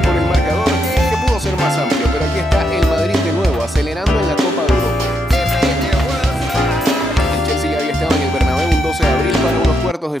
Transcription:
0.00 0.39 D2 medium
0.00 1.06 C4 medium
0.00 0.38 F5 medium
0.00 kick loud
0.00 closed hi-hat medium
0.04 1.06 D4 medium
0.04 1.06 F4 medium
0.04 1.07 A4 medium
0.35 1.00 G5 loud
0.35 kick medium
0.35 closed hi-hat medium
0.50 0.62 F2 medium
0.50 closed hi-hat medium
0.66 0.89 F2 medium
0.66 snare loud
0.66 closed hi-hat medium
0.96 1.20 E2 medium
0.96 1.32 A5 medium
0.96 kick medium
0.96 snare soft
0.96 closed hi-hat medium
1.12 closed hi-hat medium
1.28 kick medium
1.28 closed hi-hat medium
1.43 1.55 D2 medium
1.43 snare soft
1.43 closed hi-hat soft
1.58 1.82 D3 medium
1.58 2.35 C4 medium
1.58 2.35 D4 medium
1.58 2.36 F4 medium
1.58 2.36 A4 medium
1.58 2.18 F5 medium
1.58 snare soft
1.58 closed hi-hat medium
1.75 closed hi-hat soft
1.90 snare loud
1.90 closed hi-hat medium
2.05 kick medium
2.05 closed hi-hat soft
2.21 2.52 D#2 medium
2.21 4.03 E5 loud
2.21 open hi-hat medium
2.37 closed hi-hat soft
2.52 2.87 E2 medium
2.52 3.54 B3 medium
2.52 3.54 D4 medium
2.52 3.54 E4 medium
2.52 3.55 G4 medium
2.52 kick loud
2.52 closed hi-hat medium
2.67 closed hi-hat soft
2.83 kick medium
2.83 closed hi-hat medium
2.98 3.10 G2 medium
2.98 closed hi-hat medium
3.13 3.44 G2 medium
3.13 snare loud
3.13 closed hi-hat medium
3.30 closed hi-hat soft
3.44 3.75 E2 medium
3.44 kick medium
3.44 closed hi-hat medium
3.60 closed hi-hat medium
3.75 3.99 D2 medium
3.75 kick medium
3.75 closed hi-hat medium
3.91 closed hi-hat soft
4.06 4.30 D2 medium
4.06 4.69 B3 medium
4.06 4.68 D4 medium
4.06 4.69 E4 medium
4.06 4.69 G4 medium
4.06 kick medium
4.06 closed hi-hat medium
4.23 closed hi-hat soft
4.38 snare loud
4.38 closed hi-hat medium
4.68 5.27 A#1 medium
4.68 5.71 C4 medium
4.68 5.71 D4 medium
4.68 5.72 F4 medium
4.68 5.72 G#4 medium
4.68 5.27 D5 medium
4.68 kick loud
4.68 open hi-hat medium
4.84 closed hi-hat soft
5.00 closed hi-hat medium
5.15 closed hi-hat soft
5.31 5.90 F5 loud
5.31 kick medium
5.31 closed hi-hat medium
5.46 5.58 A#1 medium
5.46 closed hi-hat medium
5.61 5.85 D2 medium
5.61 snare loud
5.61 closed hi-hat medium
5.93 6.16 D2 medium
5.93 6.28 F5 medium
5.93 kick medium
5.93 snare soft
5.93 closed hi-hat medium
6.09 snare soft
6.09 closed hi-hat medium
6.24 6.47 C2 medium
6.24 6.87 G5 medium
6.24 kick medium
6.24 closed hi-hat medium
6.40 snare soft
6.54 6.77 A#1 medium
6.54 7.17 C4 medium
6.54 7.16 D4 medium
6.54 7.16 F4 medium
6.54 7.17 G#4 medium
6.54 snare soft
6.54 closed hi-hat medium
6.71 closed hi-hat soft
6.86 snare loud
6.86 closed hi-hat loud
7.02 closed hi-hat soft
7.17 7.75 D#2 medium
7.17 8.19 A#3 medium
7.17 8.19 D4 medium
7.17 8.20 F4 medium
7.17 8.20 G4 medium
7.17 7.47 F5 medium
7.17 kick loud
7.17 open hi-hat medium
7.33 closed hi-hat soft
7.48 8.13 F5 medium
7.48 closed hi-hat medium
7.79 closed hi-hat medium
7.94 8.06 D2 medium
7.94 closed hi-hat medium
8.09 8.33 F2 medium
8.09 9.35 G5 loud
8.09 snare loud
8.09 closed hi-hat medium
8.26 closed hi-hat soft
8.41 8.72 F2 medium
8.41 kick medium
8.41 closed hi-hat medium
8.57 snare soft
8.57 closed hi-hat medium
8.72 8.95 D#2 medium
8.72 kick medium
8.72 closed hi-hat medium
9.02 9.26 D2 medium
9.02 9.32 A#3 medium
9.02 9.34 D4 medium
9.02 9.34 F4 medium
9.02 9.33 G4 medium
9.02 kick medium
9.02 snare soft
9.02 closed hi-hat medium
9.19 closed hi-hat soft
9.33 9.57 A1 medium
9.33 9.85 A#3 medium
9.33 9.85 C#4 medium
9.33 9.85 E4 medium
9.33 9.85 G4 medium
9.33 9.91 E5 medium
9.33 snare loud
9.33 closed hi-hat medium
9.50 closed hi-hat soft
9.64 9.88 B1 medium
9.64 kick medium
9.64 open hi-hat medium
9.80 closed hi-hat soft

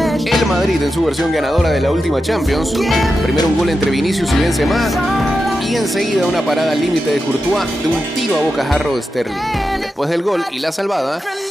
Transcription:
0.00 0.28 C2 medium
0.00 0.27 E3 medium
0.00 0.27 A3 soft
0.00 0.27 A#3 soft
0.00 0.28 D4 medium
0.32 1.54 D2 medium
0.32 0.58 C3 medium
0.32 0.69 E3 soft
0.32 0.70 A3 soft
0.32 0.70 A#3 soft
0.32 0.57 A#3 medium
0.32 0.70 D4 medium
0.32 0.57 E4 medium
0.32 0.57 A4 medium
0.32 snare loud
0.32 closed hi-hat medium
0.73 closed hi-hat medium
1.16 1.37 G5 medium
1.16 snare soft
1.16 closed hi-hat soft
1.40 1.58 D#5 medium
1.58 2.86 E2 medium
1.58 1.79 C5 medium
1.58 kick loud
1.58 closed hi-hat medium
1.83 2.01 A#4 medium
2.02 2.23 G4 medium
2.02 closed hi-hat medium
2.26 2.45 D#4 medium
2.46 kick medium
2.46 closed hi-hat medium
2.50 2.68 C4 medium
2.72 2.91 A#3 medium
2.90 4.26 D2 medium
2.90 3.19 C3 soft
2.90 3.36 G3 medium
2.90 3.18 A#3 soft
2.90 3.18 E4 medium
2.90 3.18 A4 medium
2.90 snare medium
3.38 4.29 G3 loud
3.38 snare medium
3.59 mid tom medium
3.83 floor tom medium
4.28 8.86 C2 medium
4.28 8.89 C3 medium
4.28 8.86 A#3 medium
4.28 8.87 D4 medium
4.28 8.86 E4 medium
4.28 8.86 G4 medium
4.28 kick medium
4.28 crash medium
4.32 8.91 E3 medium
4.32 8.93 A#3 medium
4.40 8.95 D4 medium
4.79 crash soft
4.91 ride soft
5.03 crash soft
5.15 ride soft
5.27 crash soft
5.39 ride soft
5.51 crash medium
5.63 ride medium
5.75 crash soft
5.88 ride medium
5.99 crash medium
6.11 ride medium
6.22 crash medium
6.35 ride medium
6.47 crash medium
6.58 ride medium
6.70 crash medium
6.83 ride medium
6.96 crash medium
7.07 ride medium
7.19 crash medium
7.31 ride medium
7.43 crash medium
7.55 ride medium
7.67 crash medium
7.80 ride medium
7.92 crash medium
8.04 ride medium
8.16 crash medium
8.28 ride medium
8.71 kick loud
8.71 crash medium

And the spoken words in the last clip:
El Madrid en su versión ganadora de la última Champions. Primero un gol entre Vinicius y Benzema. Y enseguida una parada al límite de Courtois de un tiro a bocajarro de Sterling. Después del gol y la salvada,